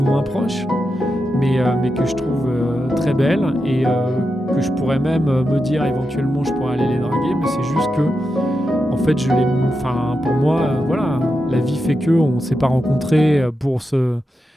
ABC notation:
X:1
M:6/8
L:1/8
Q:3/8=63
K:C#m
V:1 name="Felt piano"
[GBdg]2 [Bb] [GBg]2 [Ff] | [EGBe]3 [EBe]3 | [FBdf]2 [CFc]3 [Dd] | [FBf]2 [Gg] [Gg] [Bb] [cc'] |
[Bdfb]2 [Cc] [DBd]2 [FBf]- | [FBf]2 [Gg] [Geg]2 [Ee] | [B,DFB]4 d f |]
V:2 name="Felt piano" clef=bass
G,, [F,G,B,] [F,G,B,] D,, [F,G,B,] [F,G,B,] | C,, [E,B,C] [E,B,C] G,,, [E,B,C] [E,B,C] | G,, [F,G,B,] [F,G,B,] D,, [F,G,B,] [F,G,B,] | C,, [E,B,C] [E,B,C] G,,, [E,B,C] [E,B,C] |
G,, [F,G,B,] [F,G,B,] D,, [F,G,B,] [F,G,B,] | C,, [E,B,C] [E,B,C] G,,, [E,B,C] [E,B,C] | G,, [F,G,B,] [F,G,B,] D,, [F,G,B,] [F,G,B,] |]